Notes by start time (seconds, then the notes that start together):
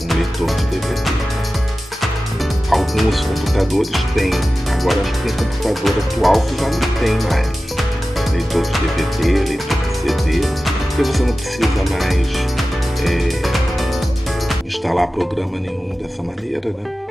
0.01 tambourine
0.10 A1 A2 A3 E4 G#4 B4, kick, snare, clap, closed hi-hat, tambourine
0.24 closed hi-hat, tambourine
0.34 cross-stick, closed hi-hat, open hi-hat
0.48 A1 A2 A3 E4 G#4 C#5, snare, closed hi-hat, tambourine
0.57 kick, closed hi-hat, tambourine
0.72 snare, closed hi-hat, tambourine
0.82 A1 A2 A3 E4 G#4 C#5, closed hi-hat, open hi-hat
0.96 closed hi-hat, tambourine
1.06 kick, snare, clap, closed hi-hat, tambourine
1.20 A1 A2 A3 E4 G#4 C#5, closed hi-hat, tambourine
1.30 closed hi-hat, open hi-hat
1.44 snare, closed hi-hat, tambourine
1.54 A1 A2 A3 E4 G#4 C#5, kick, closed hi-hat, tambourine
1.67 snare, closed hi-hat, tambourine
1.78 closed hi-hat, open hi-hat
1.92 cross-stick, snare, clap, closed hi-hat, tambourine
2.02 A2 A3 E4 G#4 B4, kick, snare, clap, closed hi-hat, tambourine
2.16 cross-stick, closed hi-hat, tambourine
2.26 closed hi-hat, open hi-hat
2.40 D2 D3 B3 F#4 A4 D5, closed hi-hat, tambourine
2.50 kick, closed hi-hat, tambourine
2.64 snare, closed hi-hat, tambourine
2.74 D2 D3 B3 F#4 A4 D5, closed hi-hat, open hi-hat
2.88 closed hi-hat, tambourine
2.98 kick, snare, clap, closed hi-hat, tambourine
3.12 D2 D3 B3 F#4 A4 D5, closed hi-hat, tambourine
3.22 closed hi-hat, open hi-hat
3.36 snare, closed hi-hat, tambourine
3.46 D2 D3 B3 F#4 A4 D5, kick, closed hi-hat, tambourine
3.60 closed hi-hat, tambourine
3.70 closed hi-hat, open hi-hat
3.84 closed hi-hat, tambourine
3.94 D2 B2 B3 F#4 A4 B4, kick, snare, clap, closed hi-hat, tambourine
4.08 closed hi-hat, tambourine
4.18 cross-stick, closed hi-hat, open hi-hat
4.32 B1 B2 B3 F#4 A4 D5, snare, closed hi-hat, tambourine
4.42 kick, closed hi-hat, tambourine
4.55 snare, closed hi-hat, tambourine
4.66 B1 B2 B3 F#4 A4 D5, closed hi-hat, open hi-hat
4.80 closed hi-hat, tambourine
4.90 kick, snare, clap, closed hi-hat, tambourine
5.03 B1 B2 B3 F#4 A4 D5, closed hi-hat, tambourine
5.14 closed hi-hat, open hi-hat
5.28 snare, closed hi-hat, tambourine
5.38 B1 B2 B3 F#4 A4 D5, kick, closed hi-hat, tambourine
5.52 snare, closed hi-hat, tambourine
5.62 closed hi-hat, open hi-hat
5.76 cross-stick, snare, clap, closed hi-hat, tambourine
5.86 B1 B2 B3 F#4 A4 C#5, kick, snare, clap, closed hi-hat, tambourine
6.00 cross-stick, closed hi-hat, tambourine
6.10 closed hi-hat, open hi-hat
6.24 A1 A2 A3 E4 G#4 C#5, closed hi-hat, tambourine
6.34 kick, closed hi-hat, crash, tambourine
6.47 snare, closed hi-hat, tambourine
6.58 A1 A2 A3 E4 G#4 C#5, closed hi-hat, open hi-hat
6.72 closed hi-hat, tambourine
6.82 kick, snare, clap, closed hi-hat, tambourine
6.96 A1 A2 A3 E4 G#4 C#5, closed hi-hat, tambourine
7.06 closed hi-hat, open hi-hat
7.20 snare, closed hi-hat, tambourine
7.30 A1 A2 A3 E4 G#4 C#5, kick, closed hi-hat, tambourine
7.44 closed hi-hat, tambourine
7.54 closed hi-hat, open hi-hat
7.68 closed hi-hat, tambourine
7.78 A1 A2 A3 E4 G#4 B4, kick, snare, clap, closed hi-hat, tambourine
7.92 closed hi-hat, tambourine
8.02 cross-stick, closed hi-hat, open hi-hat
8.16 A1 A2 A3 E4 G#4 C#5, snare, closed hi-hat, tambourine
8.26 kick, closed hi-hat, tambourine
8.40 snare, closed hi-hat, tambourine
8.50 A1 A2 A3 E4 G#4 C#5, closed hi-hat, open hi-hat
8.64 closed hi-hat, tambourine
8.74 kick, snare, clap, closed hi-hat, tambourine
8.88 A1 A2 A3 E4 G#4 C#5, closed hi-hat, tambourine
8.98 closed hi-hat, open hi-hat
9.12 snare, closed hi-hat, tambourine
9.22 A1 A2 A3 E4 G#4 C#5, kick, closed hi-hat, tambourine
9.36 snare, closed hi-hat, tambourine
9.46 closed hi-hat, open hi-hat
9.59 cross-stick, snare, clap, closed hi-hat, tambourine
9.70 A1 A2 A3 E4 G#4 B4, kick, snare, clap, closed hi-hat, tambourine
9.84 cross-stick, closed hi-hat, tambourine
9.94 closed hi-hat, open hi-hat
10.08 D2 D3 B3 F#4 A4 D5, closed hi-hat, tambourine
10.18 kick, closed hi-hat, tambourine
10.32 snare, closed hi-hat, tambourine
10.42 D2 D3 B3 F#4 A4 D5, closed hi-hat, open hi-hat
10.56 closed hi-hat, tambourine
10.66 kick, snare, clap, closed hi-hat, tambourine
10.80 D2 D3 B3 F#4 A4 D5, closed hi-hat, tambourine
10.90 closed hi-hat, open hi-hat
11.04 snare, closed hi-hat, tambourine
11.14 D2 D3 B3 F#4 A4 D5, kick, closed hi-hat, tambourine
11.28 closed hi-hat, tambourine
11.38 closed hi-hat, open hi-hat
11.52 closed hi-hat, tambourine
11.62 D2 B2 B3 F#4 A4 B4, kick, snare, clap, closed hi-hat, tambourine
11.76 closed hi-hat, tambourine
11.86 cross-stick, closed hi-hat, open hi-hat
12.00 B1 B2 B3 F#4 A4 D5, snare, closed hi-hat, tambourine
12.10 kick, closed hi-hat, tambourine
12.24 snare, closed hi-hat, tambourine
12.34 B1 B2 B3 F#4 A4 D5, closed hi-hat, open hi-hat
12.48 closed hi-hat, tambourine
12.58 kick, snare, clap, closed hi-hat, tambourine
12.72 B1 B2 B3 F#4 A4 D5, closed hi-hat, tambourine
12.82 closed hi-hat, open hi-hat
12.96 snare, closed hi-hat, tambourine
13.06 B1 B2 B3 F#4 A4 D5, kick, closed hi-hat, tambourine
13.20 snare, closed hi-hat, tambourine
13.30 closed hi-hat, open hi-hat
13.44 B1 B2 B3 F#4 A4 C#5, cross-stick, snare, clap, closed hi-hat, tambourine
13.54 kick, snare, clap, closed hi-hat, tambourine
13.68 B1 B2 B3 F#4 A4 F#5, cross-stick, closed hi-hat, tambourine
13.78 B1 B3 F#4 A4 D5, closed hi-hat, open hi-hat
13.92 closed hi-hat, tambourine
14.02 kick, closed hi-hat, tambourine
14.16 snare, closed hi-hat, tambourine
14.26 A1 A2 A3 E4 G#4 C#5, closed hi-hat, open hi-hat
14.40 closed hi-hat, tambourine
14.50 kick, snare, clap, closed hi-hat, tambourine